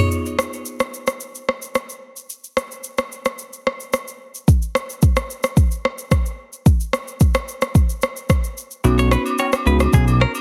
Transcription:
0.11 shaker
0.26 shaker
0.39 cross-stick, shaker
0.53 shaker
0.65 shaker
0.80 cross-stick, shaker
0.94 shaker
1.07 cross-stick, shaker
1.20 shaker
1.35 shaker
1.49 cross-stick
1.62 shaker
1.75 cross-stick, shaker
1.89 shaker
2.16 shaker
2.30 shaker
2.44 shaker
2.57 cross-stick, shaker
2.71 shaker
2.84 shaker
2.98 cross-stick, shaker
3.12 shaker
3.25 cross-stick, shaker
3.38 shaker
3.53 shaker
3.67 cross-stick
3.80 shaker
3.93 cross-stick, shaker
4.08 shaker
4.35 shaker
4.48 kick, shaker
4.62 shaker
4.75 cross-stick, shaker
4.90 shaker
5.02 kick, shaker
5.16 cross-stick, shaker
5.30 shaker
5.43 cross-stick, shaker
5.57 kick, shaker
5.71 shaker
5.85 cross-stick
5.98 shaker
6.11 kick, cross-stick, shaker
6.26 shaker
6.53 shaker
6.66 kick, shaker
6.80 shaker
6.93 cross-stick, shaker
7.08 shaker
7.20 kick, shaker
7.34 cross-stick, shaker
7.48 shaker
7.61 cross-stick, shaker
7.75 kick, shaker
7.89 shaker
8.02 cross-stick, shaker
8.16 shaker
8.29 kick, cross-stick, shaker
8.44 shaker
8.58 shaker
8.71 shaker
8.84 analog synth bass B1, marimba B3 C#4 D#4 F#4, high agogo, shaker
8.98 clean electric guitar C#5, shaker
9.11 clean electric guitar B4, cross-stick, shaker
9.26 high agogo, shaker
9.38 clean electric guitar C#5, low woodblock, shaker
9.52 cross-stick, high agogo, shaker
9.66 analog synth bass C#2, marimba B3 C#4 D#4 F#4, clean electric guitar B4, shaker
9.80 cross-stick, high agogo, shaker
9.93 analog synth bass B1, clean electric guitar G#4, kick, shaker
10.08 high agogo, shaker
10.21 clean electric guitar A#4, cross-stick
10.35 high agogo, shaker

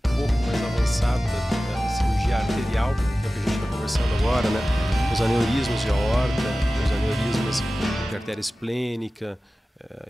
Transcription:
0.05 picked electric bass A#1, clean electric guitar A#2, lead electric guitar D5, kick, open hi-hat
0.28 lead electric guitar F5, kick, open hi-hat
0.42 snare
0.53 picked electric bass A#1, clean electric guitar F4, lead electric guitar E5, snare, open hi-hat
0.77 picked electric bass A#1, clean electric guitar A#4, lead electric guitar D5, kick, open hi-hat
1.01 picked electric bass A#1, clean electric guitar F4, lead electric guitar F5, kick, open hi-hat
1.26 picked electric bass F1, clean electric guitar D4, lead electric guitar E5, open hi-hat
1.50 picked electric bass A#1, clean electric guitar F4, lead electric guitar F5, snare, open hi-hat
1.76 picked electric bass A#1, clean electric guitar A#3, lead electric guitar G5, open hi-hat
2.00 picked electric bass G1, clean electric guitar G2, kick, open hi-hat
2.24 picked electric bass G1, kick, open hi-hat
2.38 snare
2.49 picked electric bass G1, clean electric guitar D4, snare, open hi-hat
2.74 picked electric bass G1, clean electric guitar G4, kick, open hi-hat
2.98 picked electric bass G1, clean electric guitar D4, kick, open hi-hat
3.23 picked electric bass G1, clean electric guitar A#3, open hi-hat
3.47 picked electric bass G1, clean electric guitar D4, snare, open hi-hat
3.71 picked electric bass D2, clean electric guitar G3, open hi-hat
3.95 picked electric bass D#1, distorted electric guitar D#2 A#2 D#3, clean electric guitar D#2, lead electric guitar D#5, kick, open hi-hat
4.19 distorted electric guitar D#2 A#2 D#3, lead electric guitar F5, kick, open hi-hat
4.32 snare
4.42 picked electric bass D#1, distorted electric guitar D#2 A#2, clean electric guitar G3, lead electric guitar D#5, snare, open hi-hat
4.46 distorted electric guitar D#3
4.68 picked electric bass D#1, distorted electric guitar D#2 A#2 D#3, clean electric guitar G4, kick, open hi-hat
4.92 picked electric bass D#1, distorted electric guitar D#2 A#2 D#3, clean electric guitar G3, lead electric guitar G5, kick, open hi-hat
5.17 picked electric bass A#1, distorted electric guitar D#2 A#2 D#3, clean electric guitar D#3, open hi-hat
5.40 picked electric bass D#1, distorted electric guitar D#2 A#2 D#3, clean electric guitar G3, lead electric guitar F5, snare, open hi-hat
5.65 picked electric bass B1, distorted electric guitar D#2 A#2 D#3, clean electric guitar A#2, lead electric guitar E5, open hi-hat
5.89 picked electric bass C2, distorted electric guitar C3 G3 C4, clean electric guitar C3, kick, open hi-hat
6.13 picked electric bass C2, distorted electric guitar C3 G3 C4, kick, open hi-hat
6.38 picked electric bass C2, distorted electric guitar C3 G3 C4, clean electric guitar G4, snare, open hi-hat
6.62 picked electric bass C2, distorted electric guitar C3 G3 C4, clean electric guitar C5, kick, open hi-hat
6.74 snare
6.85 picked electric bass C2, distorted electric guitar C3 G3 C4, clean electric guitar G4, kick, open hi-hat
7.11 picked electric bass C2, distorted electric guitar C3 G3 C4, clean electric guitar E4, open hi-hat
7.34 picked electric bass C2, distorted electric guitar C3 G3 C4, clean electric guitar G4, snare, open hi-hat
7.58 picked electric bass G1, distorted electric guitar C3 G3 C4, clean electric guitar C4, open hi-hat
7.83 picked electric bass D1, clean electric guitar D2 A2 D3 A3 F#4, distorted electric guitar D2 A2 D3, lead electric guitar D5, snare

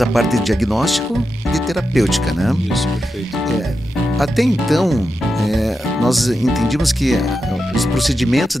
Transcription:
Already playing: upright bass A1
0.05 low timbale
0.20 upright bass D2, clean electric guitar D4 F#4 A4, high conga, low conga, low timbale, short guiro
0.36 low timbale, short guiro
0.52 upright bass D2, cowbell, high conga, long guiro
0.83 clean electric guitar D4 F#4 A4, high conga, short guiro
1.00 short guiro
1.14 upright bass A1, cowbell, high conga, low conga, long guiro
1.45 upright bass D2, clean electric guitar D4 F#4 A4, high conga, short guiro
1.62 short guiro
1.77 upright bass B1, cowbell, high conga, long guiro
1.94 high conga
2.08 clean electric guitar D4 F#4 B4, high conga, short guiro
2.24 high conga, short guiro
2.39 upright bass F#2, cowbell, high conga, low conga, long guiro
2.70 upright bass B1, clean electric guitar D4 F#4 B4, high conga, low conga, low timbale, short guiro
2.87 short guiro
3.02 upright bass D2, cowbell, high conga, long guiro
3.19 high conga
3.33 clean electric guitar D4 F#4 A4, high conga, short guiro
3.49 high conga, short guiro
3.64 upright bass A1, cowbell, high conga, low conga, long guiro
3.96 upright bass B1, clean electric guitar D4 F#4 B4, high conga, short guiro
4.13 short guiro
4.28 upright bass A1, cowbell, high conga, low conga, long guiro
4.58 clean electric guitar C#4 E4 A4, high conga, short guiro
4.74 high conga, short guiro
4.90 upright bass E2, cowbell, high conga, low conga, long guiro
5.21 upright bass A1, clean electric guitar C#4 E4 A4, high conga, low timbale, short guiro
5.38 short guiro
5.53 upright bass D2, cowbell, high conga, long guiro
5.84 clean electric guitar D4 F#4 A4, high conga, short guiro
6.01 high conga, short guiro
6.16 upright bass A1, cowbell, high conga, low conga, long guiro
6.47 upright bass C#2, clean electric guitar D4 F#4 A4, high conga, short guiro
6.64 short guiro
6.79 upright bass B1, cowbell, high conga, long guiro
7.11 clean electric guitar D4 F#4 B4, high conga, short guiro
7.27 clean electric guitar G5, short guiro
7.42 upright bass F#2, clean electric guitar F#5, cowbell, high conga, low conga, long guiro
7.59 clean electric guitar E5
7.73 upright bass B1, clean electric guitar D4 F#4 B4 D5, high conga, low conga, low timbale, short guiro
7.90 clean electric guitar D5, short guiro
8.05 upright bass D2, cowbell, high conga, long guiro
8.21 high conga
8.37 clean electric guitar D4 F#4 A4, high conga, short guiro

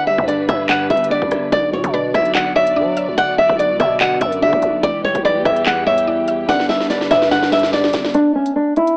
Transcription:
Already playing: synth keys D3, string section G3 D4 B4, synth pluck D5
0.07 synth keys G3, nylon-string guitar E5
0.18 808-style bass G2, kick
0.28 synth keys D3, nylon-string guitar D5, closed hi-hat
0.49 808-style bass G2, nylon-string guitar E5, kick, cross-stick, closed hi-hat
0.69 synth keys D3, nylon-string guitar F#5, clap, closed hi-hat
0.90 808-style bass G1, synth keys G3, nylon-string guitar E5, kick, closed hi-hat
0.97 closed hi-hat
1.04 closed hi-hat
1.10 synth keys D4, nylon-string guitar D5
1.22 808-style bass G1, kick
1.31 808-style bass G1, cross-stick, closed hi-hat
1.52 808-style bass B1, synth keys D3, string section B3 F#4 D5, nylon-string guitar D5, kick, closed hi-hat
1.73 808-style bass B2, synth keys F#3, nylon-string guitar C#5
1.84 808-style bass B2, kick, closed hi-hat
1.94 synth keys D3, synth pluck B4, nylon-string guitar D5
2.14 808-style bass B1, nylon-string guitar E5, kick, cross-stick, closed hi-hat
2.25 closed hi-hat
2.35 synth keys D3, nylon-string guitar F#5, clap
2.56 synth keys F#3, synth pluck C#5, nylon-string guitar E5
2.67 closed hi-hat
2.76 808-style bass F#3, synth keys D4, synth pluck D5
2.97 synth pluck E5, closed hi-hat
3.08 808-style bass B1
3.18 synth keys D3, nylon-string guitar F#5, synth pluck F#5, closed hi-hat
3.38 synth keys F#3, nylon-string guitar E5
3.49 808-style bass B1, kick
3.59 synth keys D3, nylon-string guitar D5, closed hi-hat
3.70 808-style bass C#2
3.80 808-style bass B2, nylon-string guitar E5, kick, cross-stick, closed hi-hat
4.01 synth keys D3, nylon-string guitar F#5, clap, closed hi-hat
4.21 808-style bass F#2, synth keys F#3, nylon-string guitar E5, kick, closed hi-hat
4.32 closed hi-hat
4.42 808-style bass D3, synth keys D4, nylon-string guitar E5
4.53 808-style bass B1, kick
4.62 808-style bass B1, closed hi-hat
4.83 808-style bass E1, synth keys E3, string section E3 G4, nylon-string guitar D5, kick, closed hi-hat
5.04 synth keys G3, nylon-string guitar C#5
5.15 808-style bass B1, kick, closed hi-hat
5.24 synth keys E3, synth pluck B4, nylon-string guitar D5
5.36 808-style bass E2
5.45 808-style bass E2, nylon-string guitar E5, kick, cross-stick, closed hi-hat
5.56 closed hi-hat
5.66 synth keys E3, nylon-string guitar F#5, clap
5.86 synth keys G3, synth pluck C#5, nylon-string guitar E5
5.98 closed hi-hat
6.07 synth keys E4, synth pluck D5
6.28 synth pluck E5, closed hi-hat
6.48 808-style bass G1, synth keys D3, string section G3 D4 B4, synth pluck D5, nylon-string guitar F#5, snare, closed hi-hat
6.60 snare
6.69 synth keys G3, nylon-string guitar E5, snare
6.80 snare
6.90 synth keys D3, nylon-string guitar D5, snare, closed hi-hat
7.01 snare
7.11 808-style bass G2, nylon-string guitar E5, snare, closed hi-hat
7.22 snare
7.31 synth keys D3, nylon-string guitar F#5, snare, closed hi-hat
7.43 snare
7.52 synth keys G3, nylon-string guitar E5, snare, closed hi-hat
7.59 closed hi-hat
7.63 snare, closed hi-hat
7.72 synth keys D4, nylon-string guitar D5, snare
7.84 snare
7.93 808-style bass G1, snare, closed hi-hat
8.05 snare
8.14 nylon-string guitar D4, closed hi-hat
8.35 nylon-string guitar C#4
8.46 closed hi-hat
8.56 nylon-string guitar D4
8.76 nylon-string guitar E4, closed hi-hat
8.87 closed hi-hat

